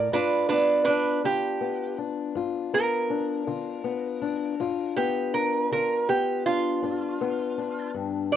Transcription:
0.00 0.12 A2 medium
0.00 0.13 G4 medium
0.12 0.79 G2 medium
0.12 0.47 D4 medium
0.12 1.25 F4 medium
0.12 0.48 B4 medium
0.49 1.61 B3 medium
0.49 0.84 D4 medium
0.49 0.84 B4 medium
0.85 1.20 D4 medium
0.85 1.98 D4 medium
0.85 1.21 B4 medium
1.24 1.91 D3 medium
1.24 2.36 F4 medium
1.24 1.97 G4 medium
1.61 2.72 B3 medium
1.98 3.09 D4 medium
2.35 3.02 G2 medium
2.35 3.46 F4 medium
2.73 3.83 B3 medium
2.73 4.92 A#4 medium
3.10 4.21 D4 medium
3.47 4.14 D3 medium
3.47 4.54 F4 medium
3.84 4.54 B3 medium
4.21 5.34 D4 medium
4.60 5.26 G2 medium
4.60 5.71 F4 medium
4.96 6.08 B3 medium
4.96 5.32 G4 medium
5.34 6.47 D4 medium
5.34 5.69 A#4 medium
5.72 6.38 D3 medium
5.72 8.36 F4 medium
5.72 6.07 A#4 medium
6.09 7.20 B3 medium
6.09 6.44 G4 medium
6.46 6.83 D4 medium
6.46 7.90 F4 medium
6.82 7.49 G2 medium
6.82 7.57 D4 medium
7.21 8.36 B3 medium
7.58 8.36 D4 medium
7.94 8.31 G2 medium
8.32 8.36 F2 medium
8.32 8.36 D5 medium

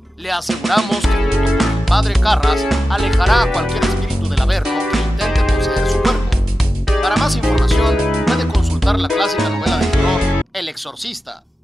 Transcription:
0.49 snare medium
0.64 snare medium
0.77 snare medium
0.92 snare medium
1.04 1.28 F#1 loud
1.04 1.67 C#4 medium
1.04 1.67 E4 medium
1.04 1.68 G#4 medium
1.04 1.68 A4 medium
1.04 kick loud
1.04 closed hi-hat medium
1.32 1.55 F#1 loud
1.32 closed hi-hat medium
1.47 closed hi-hat medium
1.60 1.83 A1 medium
1.60 snare loud
1.60 clap medium
1.88 2.11 A1 loud
1.88 kick medium
1.88 closed hi-hat medium
2.03 closed hi-hat medium
2.15 2.39 B1 loud
2.15 kick loud
2.15 closed hi-hat medium
2.30 closed hi-hat soft
2.42 2.74 C#4 medium
2.42 2.75 E4 medium
2.42 2.75 G#4 medium
2.42 2.75 A4 medium
2.42 kick medium
2.42 closed hi-hat medium
2.58 closed hi-hat soft
2.71 2.94 C#2 medium
2.71 snare loud
2.71 clap medium
2.98 3.22 F#1 medium
2.98 3.12 C#4 medium
2.98 3.12 E4 medium
2.98 3.13 G#4 medium
2.98 3.13 A4 medium
2.98 closed hi-hat medium
3.13 kick medium
3.13 closed hi-hat soft
3.26 3.50 E1 loud
3.26 3.89 D4 medium
3.26 3.90 F#4 medium
3.26 3.90 G4 medium
3.26 3.90 B4 medium
3.26 kick medium
3.26 closed hi-hat medium
3.41 closed hi-hat soft
3.54 3.78 E1 loud
3.54 closed hi-hat medium
3.69 closed hi-hat soft
3.82 4.06 F#1 medium
3.82 snare loud
3.82 clap medium
3.97 closed hi-hat soft
4.10 4.33 F#1 medium
4.10 closed hi-hat medium
4.25 closed hi-hat medium
4.37 4.61 G1 loud
4.37 kick loud
4.37 closed hi-hat medium
4.52 closed hi-hat soft
4.65 4.97 D4 medium
4.65 4.97 F#4 medium
4.65 4.97 G4 medium
4.65 4.97 B4 medium
4.65 closed hi-hat medium
4.80 closed hi-hat soft
4.93 5.17 A1 medium
4.93 snare loud
4.93 clap medium
5.20 5.68 F1 medium
5.20 6.10 D#4 medium
5.20 6.10 G4 medium
5.20 6.10 G#4 medium
5.20 6.10 C5 loud
5.20 closed hi-hat medium
5.36 kick medium
5.36 closed hi-hat soft
5.49 kick loud
5.49 closed hi-hat medium
5.76 6.00 F1 loud
5.76 closed hi-hat medium
5.92 closed hi-hat soft
6.04 6.28 F1 medium
6.04 snare loud
6.04 clap medium
6.32 6.56 F#1 medium
6.32 kick medium
6.32 closed hi-hat medium
6.47 closed hi-hat medium
6.60 6.83 F#1 medium
6.60 kick medium
6.60 closed hi-hat medium
6.75 closed hi-hat soft
6.87 7.19 D#4 medium
6.87 7.19 G4 medium
6.87 7.19 G#4 medium
6.87 7.19 D5 loud
6.87 kick medium
6.87 closed hi-hat medium
7.03 closed hi-hat medium
7.16 7.39 G#1 medium
7.16 snare loud
7.16 clap medium
7.31 closed hi-hat soft
7.43 7.73 A#1 medium
7.43 7.57 D#4 medium
7.43 7.57 G4 medium
7.43 7.57 G#4 medium
7.43 7.58 C5 medium
7.43 closed hi-hat medium
7.58 kick medium
7.58 closed hi-hat soft
7.70 7.95 C#2 loud
7.70 8.34 D#4 medium
7.70 8.34 E4 medium
7.70 8.34 G#4 medium
7.70 8.34 B4 medium
7.70 kick loud
7.70 closed hi-hat medium
7.86 closed hi-hat soft
7.99 8.22 C#2 medium
7.99 closed hi-hat medium
8.14 closed hi-hat soft
8.27 8.50 E2 medium
8.27 snare loud
8.27 clap medium
8.55 8.78 E2 medium
8.55 kick medium
8.55 closed hi-hat medium
8.70 closed hi-hat medium
8.82 9.06 F#2 loud
8.82 kick medium
8.82 closed hi-hat medium
9.09 9.41 D#4 medium
9.09 9.41 E4 medium
9.09 9.38 G#4 medium
9.09 9.38 B4 medium
9.09 closed hi-hat medium
9.25 closed hi-hat soft
9.38 9.61 G#2 medium
9.38 9.64 C#5 medium
9.38 9.64 A#5 medium
9.38 snare medium
9.65 9.89 E1 medium
9.65 9.80 A#4 medium
9.65 9.79 F#5 medium
9.65 snare medium
9.80 9.92 G#4 medium
9.80 10.06 E5 medium
9.80 snare medium
9.93 10.17 F#1 loud
9.93 10.42 C#4 medium
9.93 10.42 E4 medium
9.93 10.42 G#4 medium
9.93 10.42 A4 medium
9.93 kick loud
9.93 crash medium
10.21 10.42 F#1 loud
10.21 closed hi-hat medium

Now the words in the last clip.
le aseguramos que junto con el padre Carras alejará a cualquier espíritu del Averno que intente poseer su cuerpo. Para más información, puede consultar la clásica novela de terror El Exorcista,